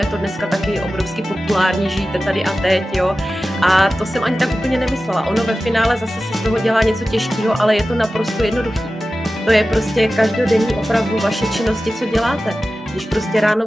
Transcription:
<<
  \new Staff \with { instrumentName = "Clean electric guitar" } { \time 4/4 \key e \minor \tempo 4 = 124 a'8 fis'16 b'16 g'16 e''16 g'16 a'16 b'8 a'16 e'16 g'16 b'16 a'16 fis'16 | a'8 g'16 c''16 a'16 e''16 g'16 a'16 b'8 a'16 e'16 g'16 b'16 a'16 fis'16 | a'8 fis'16 b'16 g'16 e''16 g'16 a'16 b'8 a'16 e'16 g'16 b'16 a'16 fis'16 | a'8 fis'16 b'16 a'16 e''16 g'16 a'16 b'8 a'16 fis'16 a'16 b'16 a'16 fis'16 |
a'8 fis'16 b'16 g'16 e''16 g'16 a'16 b'8 a'16 e'16 g'16 b'16 a'16 fis'16 | a'8 g'16 c''16 a'16 e''16 g'16 a'16 b'8 a'16 e'16 g'16 b'16 a'16 fis'16 | b'8 a'16 b'16 d''16 b'16 g'16 d''16 b'8 c''16 d''16 a'16 g'16 b'16 d''16 | }
  \new Staff \with { instrumentName = "Clean electric guitar" } { \time 4/4 \key e \minor << { <e g d' fis'>8 g4 g8 fis'8 d'8 g8 d'8 | <g c' e'>8 c'4 c'8 g'8 e'8 c'8 e'8~ | e'8 g4 g8 fis'8 d'8 g8 b16 d'16 | r8 g16 a8. g16 a16 e'8 c'8 a8 c'8 |
r8 g4 g8 e'16 fis'16 d'8 g8 b16 d'16 | r8 c'4 c'8 g'8 e'8 c'8 e'8~ | e'4 g8 d'4 g8 a'8 d'8 | } \\ { e,4 e2. | d4 g2. | e,4 e2. | fis,4 fis2. |
e,4 e2. | d4 g2. | e,8 e4. b,2 | } >> }
  \new Staff \with { instrumentName = "Fingered electric bass" } { \clef bass \time 4/4 \key e \minor e,8 r16 e8. b,,8 e8. e,8 r16 e,8 | d,8. g,8. fis,16 r16 d,8. fis,16 fis,8 e,8 | e,8 r16 e8. b,,8 e8. e,8 r16 e,8 | fis,8. a,8. c16 r16 fis,8. c8 r16 c16 r16 |
e,8 r16 e8. b,,8 e8. e,8 r16 e,8 | d,8. g,8. fis,16 r16 d,8. fis,8 r16 b,,16 r16 | e,8 r8. e,16 a,8 r8 d,16 r16 e,16 e8. | }
  \new DrumStaff \with { instrumentName = "Drums" } \drummode { \time 4/4 <hh bd>8 hh8 <hh sn>16 bd16 hh8 <hh bd>8 hh8 <hh sn>8 hh8 | <hh bd>8 hh8 <hh sn>16 bd16 hh8 <hh bd>8 <hh bd>8 <hh sn>8 sn16 tomfh16 | <hh bd>8 hh8 <hh sn>16 bd16 hh8 <hh bd>8 hh8 <hh sn>8 hh8 | <hh bd>8 hh8 <hh sn>16 bd16 hh8 <hh bd>8 <hh bd>8 <hh sn>8 hh8 |
<hh bd>8 hh8 <hh sn>16 bd16 hh8 <hh bd>8 hh8 <hh sn>8 <hh sn>8 | <bd sn>16 sn8 sn16 sn8 sn16 sn16 bd16 sn16 sn8 sn16 sn16 sn16 sn16 | <cymc bd>8 hh8 <hh bd sn>8 hh16 hh16 <hh bd>8 hh16 hh16 <hh bd sn>8 <hh sn>16 hh16 | }
>>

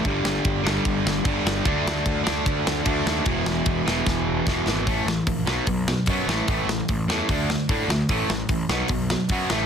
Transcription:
<<
  \new Staff \with { instrumentName = "Overdriven electric guitar" } { \clef bass \time 4/4 \key d \lydian \tempo 4 = 149 <g, d g>4. <g, d g>4. <g, d g>4 | <d a d'>4. <d a d'>4. <d a d'>4 | <e, b, e>4. <e, b, e>4. <e, b, e>4 | <a, e a>8 <a, e>8 <a, e>8 <b, fis b>8 <b, fis>8 <b, fis>8 <b, fis b>8 <a, e a>8 |
<a, e a>8 <a, e>8 <a, e>8 <a, e a>8 <d a d'>8 <d a>8 <d a d'>8 <d a>8 | <a, e a>8 <a, e>8 <a, e>8 <b, fis b>8 <b, fis>8 <b, fis>8 <b, fis b>8 <a, e a>8 | }
  \new Staff \with { instrumentName = "Picked electric bass" } { \clef bass \time 4/4 \key d \lydian g,,8 g,,8 g,,8 g,,8 g,,8 g,,8 g,,8 g,,8 | d,8 d,8 d,8 d,8 d,8 d,8 d,8 dis,8 | e,,8 e,,8 e,,8 e,,8 e,,8 e,,8 e,,8 gis,,8 | a,,8 a,,8 bes,,8 b,,8 b,,4 fis,8 a,,8 |
a,,8 a,,8 a,,8 e,8 d,4 a,8 d,8 | a,,8 a,,8 a,,8 b,,8 b,,4 fis,8 a,,8 | }
  \new DrumStaff \with { instrumentName = "Drums" } \drummode { \time 4/4 <bd cymr>8 sn8 <bd cymr>8 sn8 <bd cymr>8 sn8 <bd cymr>8 sn8 | <bd cymr>8 sn8 <bd cymr>8 sn8 <bd cymr>8 sn8 <bd cymr>8 sn8 | <bd cymr>8 sn8 <bd cymr>8 sn8 <bd sn>4 <bd sn>8 sn8 | <hho bd>8 sn8 <hho bd>8 sn8 <hho bd>8 sn8 <hho bd>8 sn8 |
<hho bd>8 sn8 <hho bd>8 sn8 <hho bd>8 sn8 <hho bd>8 sn8 | <hho bd>8 sn8 <hho bd>8 sn8 <hho bd>8 sn8 <hho bd>8 sn8 | }
>>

